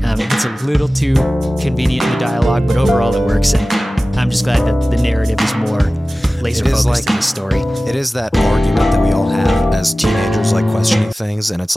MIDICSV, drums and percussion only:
0, 0, Header, 1, 2, 480
1, 0, Start_track
1, 0, Tempo, 845070
1, 661, Time_signature, 4, 2, 24, 8
1, 6320, End_track
2, 0, Start_track
2, 0, Title_t, "Drums"
2, 90, Note_on_c, 9, 82, 40
2, 92, Note_on_c, 9, 42, 48
2, 104, Note_on_c, 9, 38, 38
2, 147, Note_off_c, 9, 82, 0
2, 149, Note_off_c, 9, 42, 0
2, 161, Note_off_c, 9, 38, 0
2, 173, Note_on_c, 9, 26, 65
2, 173, Note_on_c, 9, 82, 65
2, 181, Note_on_c, 9, 39, 83
2, 181, Note_on_c, 9, 42, 91
2, 184, Note_on_c, 9, 38, 122
2, 229, Note_off_c, 9, 26, 0
2, 229, Note_off_c, 9, 82, 0
2, 238, Note_off_c, 9, 39, 0
2, 238, Note_off_c, 9, 42, 0
2, 241, Note_off_c, 9, 38, 0
2, 330, Note_on_c, 9, 82, 53
2, 335, Note_on_c, 9, 42, 48
2, 387, Note_off_c, 9, 82, 0
2, 392, Note_off_c, 9, 42, 0
2, 422, Note_on_c, 9, 46, 46
2, 425, Note_on_c, 9, 36, 87
2, 479, Note_off_c, 9, 46, 0
2, 482, Note_off_c, 9, 36, 0
2, 566, Note_on_c, 9, 42, 48
2, 567, Note_on_c, 9, 82, 41
2, 623, Note_off_c, 9, 42, 0
2, 623, Note_off_c, 9, 82, 0
2, 656, Note_on_c, 9, 82, 69
2, 657, Note_on_c, 9, 42, 70
2, 659, Note_on_c, 9, 36, 110
2, 713, Note_off_c, 9, 42, 0
2, 713, Note_off_c, 9, 82, 0
2, 716, Note_off_c, 9, 36, 0
2, 803, Note_on_c, 9, 82, 50
2, 808, Note_on_c, 9, 42, 54
2, 860, Note_off_c, 9, 82, 0
2, 865, Note_off_c, 9, 42, 0
2, 891, Note_on_c, 9, 82, 45
2, 899, Note_on_c, 9, 42, 70
2, 948, Note_off_c, 9, 82, 0
2, 956, Note_off_c, 9, 42, 0
2, 1050, Note_on_c, 9, 42, 47
2, 1050, Note_on_c, 9, 82, 52
2, 1053, Note_on_c, 9, 36, 77
2, 1107, Note_off_c, 9, 42, 0
2, 1107, Note_off_c, 9, 82, 0
2, 1110, Note_off_c, 9, 36, 0
2, 1141, Note_on_c, 9, 42, 72
2, 1142, Note_on_c, 9, 39, 82
2, 1143, Note_on_c, 9, 26, 65
2, 1143, Note_on_c, 9, 82, 69
2, 1144, Note_on_c, 9, 38, 100
2, 1198, Note_off_c, 9, 39, 0
2, 1198, Note_off_c, 9, 42, 0
2, 1200, Note_off_c, 9, 26, 0
2, 1200, Note_off_c, 9, 82, 0
2, 1201, Note_off_c, 9, 38, 0
2, 1285, Note_on_c, 9, 82, 44
2, 1296, Note_on_c, 9, 42, 46
2, 1342, Note_off_c, 9, 82, 0
2, 1353, Note_off_c, 9, 42, 0
2, 1374, Note_on_c, 9, 42, 69
2, 1375, Note_on_c, 9, 36, 94
2, 1431, Note_off_c, 9, 42, 0
2, 1432, Note_off_c, 9, 36, 0
2, 1528, Note_on_c, 9, 42, 46
2, 1531, Note_on_c, 9, 82, 44
2, 1585, Note_off_c, 9, 42, 0
2, 1588, Note_off_c, 9, 82, 0
2, 1617, Note_on_c, 9, 42, 75
2, 1625, Note_on_c, 9, 82, 65
2, 1673, Note_off_c, 9, 42, 0
2, 1681, Note_off_c, 9, 82, 0
2, 1770, Note_on_c, 9, 42, 50
2, 1771, Note_on_c, 9, 82, 42
2, 1827, Note_off_c, 9, 42, 0
2, 1828, Note_off_c, 9, 82, 0
2, 1865, Note_on_c, 9, 42, 57
2, 1921, Note_off_c, 9, 42, 0
2, 2016, Note_on_c, 9, 36, 94
2, 2016, Note_on_c, 9, 82, 46
2, 2019, Note_on_c, 9, 42, 47
2, 2031, Note_on_c, 9, 38, 36
2, 2072, Note_off_c, 9, 82, 0
2, 2073, Note_off_c, 9, 36, 0
2, 2076, Note_off_c, 9, 42, 0
2, 2088, Note_off_c, 9, 38, 0
2, 2104, Note_on_c, 9, 26, 65
2, 2104, Note_on_c, 9, 82, 67
2, 2108, Note_on_c, 9, 42, 88
2, 2109, Note_on_c, 9, 39, 91
2, 2111, Note_on_c, 9, 38, 123
2, 2161, Note_off_c, 9, 26, 0
2, 2161, Note_off_c, 9, 82, 0
2, 2165, Note_off_c, 9, 42, 0
2, 2166, Note_off_c, 9, 39, 0
2, 2168, Note_off_c, 9, 38, 0
2, 2258, Note_on_c, 9, 36, 89
2, 2258, Note_on_c, 9, 42, 49
2, 2265, Note_on_c, 9, 82, 56
2, 2314, Note_off_c, 9, 42, 0
2, 2315, Note_off_c, 9, 36, 0
2, 2322, Note_off_c, 9, 82, 0
2, 2344, Note_on_c, 9, 42, 76
2, 2401, Note_off_c, 9, 42, 0
2, 2489, Note_on_c, 9, 42, 50
2, 2499, Note_on_c, 9, 82, 46
2, 2546, Note_off_c, 9, 42, 0
2, 2555, Note_off_c, 9, 82, 0
2, 2582, Note_on_c, 9, 36, 111
2, 2583, Note_on_c, 9, 42, 75
2, 2591, Note_on_c, 9, 82, 70
2, 2639, Note_off_c, 9, 36, 0
2, 2640, Note_off_c, 9, 42, 0
2, 2648, Note_off_c, 9, 82, 0
2, 2730, Note_on_c, 9, 42, 57
2, 2741, Note_on_c, 9, 82, 50
2, 2787, Note_off_c, 9, 42, 0
2, 2797, Note_off_c, 9, 82, 0
2, 2821, Note_on_c, 9, 42, 71
2, 2832, Note_on_c, 9, 82, 43
2, 2877, Note_off_c, 9, 42, 0
2, 2889, Note_off_c, 9, 82, 0
2, 2974, Note_on_c, 9, 42, 44
2, 2984, Note_on_c, 9, 82, 52
2, 3031, Note_off_c, 9, 42, 0
2, 3041, Note_off_c, 9, 82, 0
2, 3062, Note_on_c, 9, 39, 77
2, 3062, Note_on_c, 9, 42, 79
2, 3065, Note_on_c, 9, 38, 101
2, 3075, Note_on_c, 9, 26, 65
2, 3075, Note_on_c, 9, 82, 67
2, 3119, Note_off_c, 9, 39, 0
2, 3119, Note_off_c, 9, 42, 0
2, 3122, Note_off_c, 9, 38, 0
2, 3132, Note_off_c, 9, 26, 0
2, 3132, Note_off_c, 9, 82, 0
2, 3217, Note_on_c, 9, 42, 48
2, 3217, Note_on_c, 9, 82, 41
2, 3274, Note_off_c, 9, 42, 0
2, 3274, Note_off_c, 9, 82, 0
2, 3292, Note_on_c, 9, 42, 74
2, 3295, Note_on_c, 9, 36, 86
2, 3349, Note_off_c, 9, 42, 0
2, 3351, Note_off_c, 9, 36, 0
2, 3450, Note_on_c, 9, 42, 44
2, 3456, Note_on_c, 9, 82, 45
2, 3507, Note_off_c, 9, 42, 0
2, 3513, Note_off_c, 9, 82, 0
2, 3535, Note_on_c, 9, 42, 73
2, 3545, Note_on_c, 9, 36, 85
2, 3545, Note_on_c, 9, 82, 67
2, 3592, Note_off_c, 9, 42, 0
2, 3601, Note_off_c, 9, 82, 0
2, 3602, Note_off_c, 9, 36, 0
2, 3688, Note_on_c, 9, 42, 49
2, 3692, Note_on_c, 9, 82, 39
2, 3745, Note_off_c, 9, 42, 0
2, 3749, Note_off_c, 9, 82, 0
2, 3780, Note_on_c, 9, 36, 88
2, 3783, Note_on_c, 9, 42, 59
2, 3837, Note_off_c, 9, 36, 0
2, 3840, Note_off_c, 9, 42, 0
2, 3933, Note_on_c, 9, 82, 42
2, 3934, Note_on_c, 9, 42, 49
2, 3990, Note_off_c, 9, 42, 0
2, 3990, Note_off_c, 9, 82, 0
2, 4016, Note_on_c, 9, 26, 62
2, 4016, Note_on_c, 9, 82, 60
2, 4023, Note_on_c, 9, 42, 89
2, 4024, Note_on_c, 9, 39, 91
2, 4026, Note_on_c, 9, 38, 112
2, 4072, Note_off_c, 9, 26, 0
2, 4072, Note_off_c, 9, 82, 0
2, 4080, Note_off_c, 9, 42, 0
2, 4081, Note_off_c, 9, 39, 0
2, 4083, Note_off_c, 9, 38, 0
2, 4173, Note_on_c, 9, 82, 54
2, 4175, Note_on_c, 9, 42, 50
2, 4229, Note_off_c, 9, 82, 0
2, 4231, Note_off_c, 9, 42, 0
2, 4263, Note_on_c, 9, 42, 72
2, 4266, Note_on_c, 9, 36, 84
2, 4320, Note_off_c, 9, 42, 0
2, 4323, Note_off_c, 9, 36, 0
2, 4406, Note_on_c, 9, 42, 52
2, 4408, Note_on_c, 9, 82, 45
2, 4463, Note_off_c, 9, 42, 0
2, 4464, Note_off_c, 9, 82, 0
2, 4737, Note_on_c, 9, 49, 78
2, 4740, Note_on_c, 9, 36, 108
2, 4749, Note_on_c, 9, 38, 102
2, 4794, Note_off_c, 9, 49, 0
2, 4797, Note_off_c, 9, 36, 0
2, 4806, Note_off_c, 9, 38, 0
2, 4981, Note_on_c, 9, 36, 110
2, 4995, Note_on_c, 9, 38, 96
2, 5038, Note_off_c, 9, 36, 0
2, 5051, Note_off_c, 9, 38, 0
2, 5370, Note_on_c, 9, 36, 104
2, 5385, Note_on_c, 9, 38, 105
2, 5427, Note_off_c, 9, 36, 0
2, 5441, Note_off_c, 9, 38, 0
2, 5702, Note_on_c, 9, 36, 102
2, 5705, Note_on_c, 9, 49, 78
2, 5717, Note_on_c, 9, 38, 100
2, 5759, Note_off_c, 9, 36, 0
2, 5761, Note_off_c, 9, 49, 0
2, 5774, Note_off_c, 9, 38, 0
2, 6197, Note_on_c, 9, 38, 101
2, 6254, Note_off_c, 9, 38, 0
2, 6320, End_track
0, 0, End_of_file